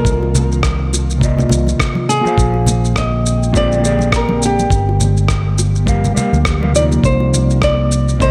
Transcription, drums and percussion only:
0.05 kick, shaker
0.23 high bongo
0.35 low conga, shaker
0.52 shaker
0.63 kick, cross-stick, shaker
0.93 high bongo, shaker
1.10 shaker
1.21 kick, shaker
1.38 low conga, shaker
1.49 low conga, shaker
1.67 high conga, shaker
1.80 kick, cross-stick, shaker
1.95 high conga
2.10 shaker
2.25 high conga, shaker
2.38 kick, shaker
2.54 high bongo
2.66 low conga, shaker
2.85 shaker
2.96 kick, cross-stick, shaker
3.26 shaker
3.43 shaker
3.54 kick, shaker
3.72 shaker
3.84 high bongo, shaker
3.99 high conga, shaker
4.12 kick, cross-stick, shaker
4.29 high conga
4.42 shaker
4.59 high conga, shaker
4.70 kick, shaker
4.89 high bongo
5.00 low conga, shaker
5.17 shaker
5.28 kick, cross-stick, shaker
5.58 high bongo, shaker
5.75 shaker
5.87 kick, shaker
6.04 low conga, shaker
6.17 low conga, shaker
6.34 high conga, shaker
6.45 kick, cross-stick, shaker
6.63 high conga
6.75 shaker
6.92 high conga, shaker
7.04 kick, shaker
7.20 high bongo
7.34 low conga, shaker
7.50 shaker
7.62 kick, cross-stick, shaker
7.92 shaker
8.08 shaker
8.20 kick, shaker

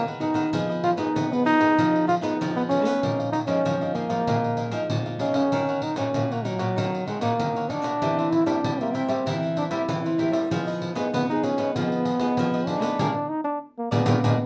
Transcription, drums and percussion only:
0.08 pandeiro
0.21 pandeiro
0.35 pandeiro
0.53 pandeiro
0.71 pandeiro
0.84 pandeiro
0.98 pandeiro
1.16 pandeiro
1.33 pandeiro
1.47 pandeiro
1.61 pandeiro
1.78 pandeiro
1.96 pandeiro
2.09 pandeiro
2.24 pandeiro
2.42 pandeiro
2.57 pandeiro
2.71 pandeiro
2.85 pandeiro
3.03 pandeiro
3.20 pandeiro
3.33 pandeiro
3.48 pandeiro
3.66 pandeiro
3.81 pandeiro
3.95 pandeiro
4.10 pandeiro
4.27 pandeiro
4.44 pandeiro
4.57 pandeiro
4.72 pandeiro
4.90 pandeiro
5.06 pandeiro
5.19 pandeiro
5.34 pandeiro
5.52 pandeiro
5.69 pandeiro
5.82 pandeiro
5.96 pandeiro
6.14 pandeiro
6.32 pandeiro
6.45 pandeiro
6.59 pandeiro
6.78 pandeiro
6.95 pandeiro
7.08 pandeiro
7.21 pandeiro
7.40 pandeiro
7.56 pandeiro
7.70 pandeiro
7.84 pandeiro
8.02 pandeiro
8.19 pandeiro
8.32 pandeiro
8.47 pandeiro
8.64 pandeiro
8.81 pandeiro
8.95 pandeiro
9.09 pandeiro
9.27 pandeiro
9.43 pandeiro
9.57 pandeiro
9.71 pandeiro
9.89 pandeiro
10.06 pandeiro
10.19 pandeiro
10.33 pandeiro
10.51 pandeiro
10.68 pandeiro
10.82 pandeiro
10.96 pandeiro
11.14 pandeiro
11.31 pandeiro
11.44 pandeiro
11.58 pandeiro
11.76 pandeiro
11.92 pandeiro
12.05 pandeiro
12.20 pandeiro
12.37 pandeiro
12.54 pandeiro
12.67 pandeiro
12.82 pandeiro
12.99 pandeiro
13.92 pandeiro
14.06 pandeiro
14.24 pandeiro

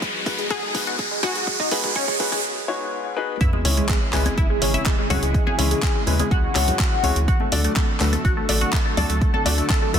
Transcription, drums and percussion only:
0.02 kick, closed hi-hat
0.26 kick, open hi-hat
0.39 closed hi-hat
0.50 kick, closed hi-hat
0.75 kick, open hi-hat
0.87 closed hi-hat
0.99 kick, closed hi-hat
1.23 kick, open hi-hat
1.35 closed hi-hat
1.47 kick, closed hi-hat
1.60 kick
1.71 kick, open hi-hat
1.84 kick, closed hi-hat
1.96 kick, closed hi-hat
2.08 kick
2.20 kick, open hi-hat
2.32 kick, closed hi-hat
3.41 kick, closed hi-hat
3.53 high conga
3.65 open hi-hat
3.77 closed hi-hat
3.89 kick, clap, closed hi-hat, high conga
4.13 clap, open hi-hat
4.26 closed hi-hat, high conga
4.38 kick, closed hi-hat
4.62 open hi-hat
4.74 closed hi-hat, high conga
4.86 kick, clap, closed hi-hat
5.10 open hi-hat, high conga, low conga
5.23 closed hi-hat
5.34 kick, closed hi-hat
5.47 high conga
5.59 open hi-hat
5.71 closed hi-hat
5.83 kick, clap, closed hi-hat, high conga
6.07 open hi-hat, high bongo
6.19 closed hi-hat, high conga
6.31 kick, closed hi-hat
6.55 clap, open hi-hat, high bongo
6.68 closed hi-hat, high conga, low conga
6.79 kick, clap, closed hi-hat
7.03 open hi-hat, high conga
7.16 closed hi-hat
7.28 kick, closed hi-hat
7.40 high conga
7.52 open hi-hat
7.64 closed hi-hat
7.76 kick, clap, closed hi-hat, high conga
8.00 clap, open hi-hat
8.13 closed hi-hat, high conga
8.25 kick, closed hi-hat
8.49 open hi-hat
8.61 closed hi-hat, high conga
8.73 kick, clap, closed hi-hat
8.97 open hi-hat, high conga, low conga
9.10 closed hi-hat
9.21 kick, closed hi-hat
9.34 high conga
9.46 open hi-hat
9.58 closed hi-hat
9.70 kick, clap, closed hi-hat, high conga
9.94 open hi-hat, high bongo

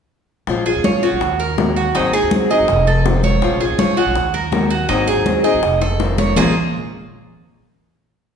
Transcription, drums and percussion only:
0.47 high bongo, high conga
0.66 high conga
0.84 high bongo, high conga
1.21 high bongo
1.40 high conga
1.58 high bongo, low bongo, high conga
1.77 high conga
1.94 high bongo, high conga
2.13 high bongo, high conga
2.31 high bongo, high conga
2.50 high bongo, high conga
2.68 high bongo, high conga
2.87 high bongo, high conga
3.05 high bongo, low bongo, high conga
3.23 high conga
3.42 high bongo, high conga
3.60 high conga
3.79 high bongo, high conga
4.16 high bongo, high conga
4.34 high conga
4.52 high bongo, low bongo, high conga
4.71 high conga
4.89 high bongo, high conga
5.07 high bongo, high conga
5.26 high bongo, high conga
5.45 high bongo, high conga
5.62 high bongo, high conga
5.81 high bongo, high conga
6.00 high bongo, high conga
6.18 low bongo, high conga
6.36 low bongo, low conga

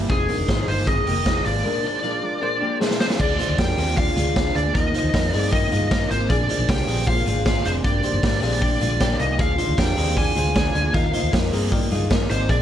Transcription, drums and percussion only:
0.10 kick, closed hi-hat
0.29 open hi-hat
0.48 kick, snare, closed hi-hat
0.68 open hi-hat
0.87 kick, closed hi-hat
1.07 open hi-hat
1.26 kick, snare, closed hi-hat
1.45 open hi-hat
2.81 snare
2.91 snare
3.00 snare
3.10 snare
3.20 kick, crash
3.39 hi-hat pedal, open hi-hat
3.58 kick, snare, hi-hat pedal, open hi-hat
3.78 hi-hat pedal, open hi-hat
3.97 kick, hi-hat pedal, open hi-hat
4.17 hi-hat pedal, open hi-hat
4.36 kick, snare, hi-hat pedal, open hi-hat
4.55 hi-hat pedal, open hi-hat
4.75 kick, hi-hat pedal, open hi-hat
4.94 hi-hat pedal, open hi-hat
5.14 kick, snare, hi-hat pedal, open hi-hat
5.33 hi-hat pedal, open hi-hat
5.53 kick, hi-hat pedal, open hi-hat
5.72 hi-hat pedal, open hi-hat
5.91 kick, snare, hi-hat pedal, open hi-hat
6.10 hi-hat pedal, open hi-hat
6.30 kick, hi-hat pedal, open hi-hat
6.49 hi-hat pedal, open hi-hat
6.69 kick, snare, hi-hat pedal, open hi-hat
6.88 hi-hat pedal, open hi-hat
7.07 kick, hi-hat pedal, open hi-hat
7.26 hi-hat pedal, open hi-hat
7.45 kick, snare, hi-hat pedal, open hi-hat
7.65 hi-hat pedal, open hi-hat
7.84 kick, hi-hat pedal, open hi-hat
8.03 hi-hat pedal, open hi-hat
8.23 kick, snare, hi-hat pedal, open hi-hat
8.43 hi-hat pedal, open hi-hat
8.62 kick, hi-hat pedal, open hi-hat
8.81 hi-hat pedal, open hi-hat
9.00 kick, snare, hi-hat pedal, open hi-hat
9.20 hi-hat pedal, open hi-hat
9.39 kick, hi-hat pedal, open hi-hat
9.58 hi-hat pedal, open hi-hat
9.78 kick, snare, hi-hat pedal, open hi-hat
9.97 hi-hat pedal, open hi-hat
10.17 kick, hi-hat pedal, open hi-hat
10.36 hi-hat pedal, open hi-hat
10.56 kick, snare, hi-hat pedal, open hi-hat
10.75 hi-hat pedal, open hi-hat
10.94 kick, hi-hat pedal, open hi-hat
11.13 hi-hat pedal, open hi-hat
11.33 kick, snare, hi-hat pedal, open hi-hat
11.53 hi-hat pedal, open hi-hat
11.72 kick, hi-hat pedal, open hi-hat
11.91 hi-hat pedal, open hi-hat
12.10 kick, snare, hi-hat pedal, open hi-hat
12.30 hi-hat pedal, open hi-hat
12.49 kick, hi-hat pedal, open hi-hat

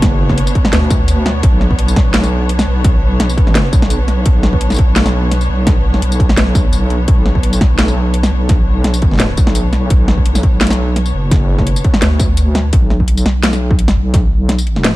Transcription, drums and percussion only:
0.02 kick, snare, closed hi-hat
0.29 kick, snare
0.38 closed hi-hat
0.47 tambourine
0.55 kick, closed hi-hat
0.65 snare
0.73 snare, closed hi-hat
0.90 kick, snare, closed hi-hat, tambourine
1.08 closed hi-hat, tambourine
1.26 snare, closed hi-hat
1.43 kick, closed hi-hat
1.61 snare
1.71 kick
1.79 closed hi-hat
1.88 tambourine
1.96 kick, snare, closed hi-hat
2.14 snare, closed hi-hat
2.23 snare, tambourine
2.49 closed hi-hat
2.59 snare, tambourine
2.85 kick, snare, closed hi-hat
3.20 snare, closed hi-hat
3.29 tambourine
3.38 kick, closed hi-hat
3.47 snare
3.55 snare, closed hi-hat
3.73 kick, tambourine
3.82 snare
3.90 closed hi-hat, tambourine
4.08 snare, closed hi-hat
4.26 kick, closed hi-hat
4.43 snare
4.53 kick
4.61 closed hi-hat
4.70 snare, tambourine
4.72 tambourine
4.74 tambourine
4.76 kick, closed hi-hat, tambourine
4.96 snare, closed hi-hat
5.06 snare, tambourine
5.31 snare, closed hi-hat
5.41 tambourine
5.67 kick, snare, closed hi-hat
5.94 snare
6.02 closed hi-hat
6.12 tambourine
6.20 kick, closed hi-hat
6.29 snare
6.37 snare, closed hi-hat
6.55 kick, snare, tambourine
6.73 tambourine
6.90 closed hi-hat
7.08 kick, closed hi-hat
7.26 snare
7.35 kick
7.43 closed hi-hat
7.53 tambourine
7.61 kick, snare, closed hi-hat
7.79 snare, closed hi-hat
7.88 snare, tambourine
8.14 closed hi-hat
8.23 snare, tambourine
8.49 kick, snare, closed hi-hat
8.84 snare, closed hi-hat
8.94 tambourine
9.02 kick, closed hi-hat
9.11 snare
9.13 snare
9.16 snare
9.18 snare
9.20 snare, closed hi-hat
9.37 kick, tambourine
9.47 snare
9.55 closed hi-hat, tambourine
9.73 snare, closed hi-hat
9.90 kick, closed hi-hat
10.08 snare
10.18 kick
10.26 closed hi-hat
10.35 snare, tambourine
10.43 kick, closed hi-hat
10.61 snare, closed hi-hat
10.67 snare, closed hi-hat, tambourine
10.73 closed hi-hat
10.96 snare, closed hi-hat
11.06 tambourine
11.31 kick, snare, closed hi-hat
11.58 kick, snare
11.67 closed hi-hat
11.76 tambourine
11.84 kick, closed hi-hat
11.94 snare
12.02 snare, closed hi-hat
12.19 kick, snare, closed hi-hat, tambourine
12.37 closed hi-hat, tambourine
12.55 snare, closed hi-hat
12.73 kick, closed hi-hat
12.90 snare
13.00 kick
13.08 closed hi-hat
13.17 tambourine
13.26 snare, closed hi-hat
13.43 snare, closed hi-hat
13.53 snare, tambourine
13.71 kick
13.79 closed hi-hat
13.88 snare, tambourine
14.14 kick, snare, closed hi-hat
14.49 snare, closed hi-hat
14.58 tambourine
14.67 closed hi-hat
14.76 snare
14.84 snare, closed hi-hat

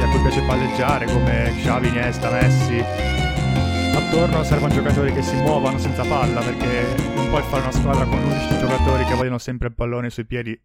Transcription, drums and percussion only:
0.12 high bongo, low bongo, high conga, short guiro, claves
0.31 high bongo, short guiro
0.51 high bongo, high conga, long guiro
0.69 high conga, claves
0.89 high bongo, high conga, short guiro
1.07 high bongo, high conga, short guiro
1.26 high bongo, high conga, long guiro, claves
1.45 high bongo, high conga
1.64 high bongo, low bongo, high conga, short guiro
1.84 high bongo, high conga, short guiro
2.03 high bongo, high conga, long guiro, claves
2.23 high conga
2.41 high bongo, high conga, short guiro
2.60 high bongo, high conga, short guiro, claves
2.79 high bongo, high conga, long guiro
2.99 high bongo, high conga
3.18 high bongo, low bongo, high conga, short guiro, claves
3.36 high bongo, high conga, short guiro
3.56 high bongo, high conga, long guiro
3.75 high conga, claves
3.93 high bongo, high conga, short guiro
4.13 high bongo, high conga, short guiro
4.32 low bongo, high conga, long guiro, claves
4.51 low bongo, high conga
4.70 low bongo, low conga, short guiro
4.89 low bongo, low conga, short guiro
5.09 high bongo, high conga, long guiro, claves
5.28 high conga
5.46 high bongo, high conga, short guiro
5.65 high bongo, high conga, short guiro, claves
5.84 high bongo, high conga, long guiro
6.04 high bongo, high conga
6.23 high bongo, low bongo, high conga, short guiro, claves
6.42 high bongo, short guiro
6.60 high bongo, high conga, long guiro
6.79 high conga, claves
6.98 high bongo, high conga, short guiro
7.17 high bongo, high conga, short guiro
7.36 high bongo, high conga, long guiro, claves
7.55 high bongo, high conga
7.75 high bongo, low bongo, high conga, short guiro
7.93 high bongo, high conga, short guiro
8.12 high bongo, high conga, long guiro, claves
8.31 high conga
8.51 high bongo, high conga, short guiro
8.69 high bongo, high conga, short guiro, claves
8.88 high bongo, high conga, long guiro
9.08 high bongo, high conga

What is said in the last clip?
a cui piace palleggiare, come Xavi, Iniesta, Messi, attorno servono giocatori che si muovano senza palla perché non puoi fare una squadra con 11 giocatori che vogliono sempre il pallone sui piedi.